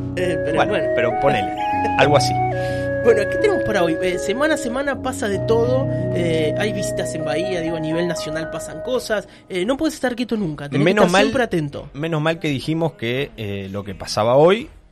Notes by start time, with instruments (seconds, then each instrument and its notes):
Already playing: grand piano B1 F#2 F#4
0.19 grand piano F#4, flute C#5
0.51 grand piano E4
0.65 flute D#5
0.80 grand piano F#4
1.11 grand piano G#4, flute F#5
1.41 grand piano D#4
1.57 flute G#5
1.72 grand piano F#2
2.04 grand piano B1, flute F#5
2.36 grand piano F#4
2.52 flute C#5
2.69 grand piano F#2
3.03 grand piano F#4
3.38 grand piano E4
3.75 grand piano F#4
4.13 grand piano G#4
4.52 grand piano D#4
4.94 grand piano F#2
5.31 grand piano B1, flute D#5
5.49 grand piano F#2
5.65 grand piano B2
5.82 grand piano D#3
5.99 grand piano F#3
6.18 grand piano B3
6.37 grand piano D#4
6.57 grand piano F#4
6.77 grand piano G#4
6.98 grand piano B4
7.20 grand piano D#5
7.43 grand piano F#5
7.67 grand piano G#5
7.92 grand piano B5
8.17 grand piano D#6
8.43 grand piano F#6